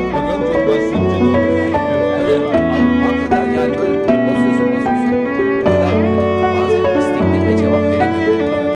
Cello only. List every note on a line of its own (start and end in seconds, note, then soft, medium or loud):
0.00 0.14 F#4 soft
0.13 0.54 D4 soft
0.52 0.95 E4 soft
0.93 1.35 F#4 medium
1.34 1.75 E4 medium
1.73 2.53 D4 medium
2.52 3.29 C#4 medium
3.30 3.70 B3 medium
3.69 4.09 D4 medium
4.08 4.88 C#4 soft
4.86 5.27 B3 medium
5.25 5.64 C#4 medium
5.65 6.05 D4 medium
6.04 7.23 F#4 medium
7.22 7.62 E4 medium
7.61 8.02 D4 medium
8.00 8.41 E4 medium
8.40 8.75 D4 medium